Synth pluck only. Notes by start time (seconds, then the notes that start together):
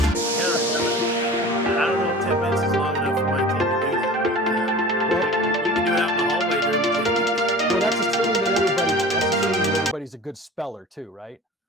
0.04 F5
0.15 F4
0.36 A#4
0.47 F4
0.58 D5
0.79 F4
0.90 F5
1.01 F4
1.23 G5
1.33 F4
1.44 A#4
1.66 F4
1.77 D5
1.87 G4
2.09 C5
2.20 G4
2.30 D#5
2.52 G4
2.63 G5
2.74 G4
2.95 A#5
3.06 G4
3.17 C5
3.38 G4
3.49 D#5
3.60 F4
3.82 A4
3.92 F4
4.03 C5
4.25 F4
4.36 F5
4.46 F4
4.68 G5
4.79 F4
4.90 A4
5.11 F4
5.22 C5
5.33 F4
5.54 D5
5.65 F4
5.76 F5
5.97 F4
6.08 A5
6.19 F4
6.41 D6
6.51 F4
6.62 D5
6.84 F4
6.95 F5
7.05 F4
7.27 A#4
7.38 F4
7.49 D5
7.70 F4
7.81 F5
7.92 F4
8.13 G5
8.24 F4
8.35 A#4
8.56 F4
8.67 D5
8.78 G4
9.00 C5
9.10 G4
9.21 D#5
9.43 G4
9.53 G5
9.64 G4
9.86 A#5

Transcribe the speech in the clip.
You got to remember that. I don't know if 10 minutes is long enough for my team to do that, but uh, well, we, we, can do it out in the hallway during the JV game. Well, that's assuming that everybody that's assuming that everybody's a good speller too, right?